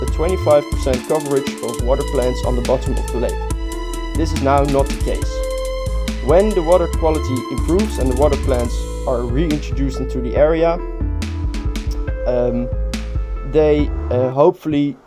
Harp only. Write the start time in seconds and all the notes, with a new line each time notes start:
Already playing: A4 C5
0.07 E4
0.29 F4
0.51 E4
0.72 D4
0.94 F4
1.25 G#4
1.36 A4
1.79 B4
2.43 G#4
2.86 A4
3.08 A4
3.50 E4
3.72 F4
3.93 E4
4.14 D4
4.37 E4
4.68 G#4
4.80 A4
5.22 C5
5.87 G#4
6.29 A4
6.50 A4
6.93 E4
7.15 F4
7.37 E4
7.58 D4
7.79 F4
8.11 G#4
8.22 A4
8.65 B4
9.29 G#4
9.71 A4
9.94 A4
10.36 E4
10.58 F4
10.79 E4
11.00 D4
11.22 E4
11.54 G#4
11.66 A4
12.07 C5
12.72 G#4
13.15 A4
13.36 A4
13.79 E4
14.01 F4
14.22 E4